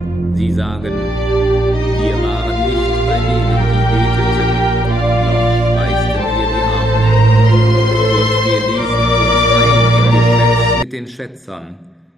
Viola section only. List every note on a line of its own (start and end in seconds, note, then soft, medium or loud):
0.00 0.12 F4 medium
0.84 2.16 G4 medium
2.20 2.65 F4 soft
2.65 3.10 G4 soft
3.10 3.55 A4 medium
3.56 4.90 A#4 medium
4.90 6.18 D5 medium
6.20 7.47 C5 medium
7.50 7.92 F4 medium
7.93 8.36 A4 medium
8.36 8.79 C5 medium
8.79 10.09 A#4 medium
10.09 10.83 D5 medium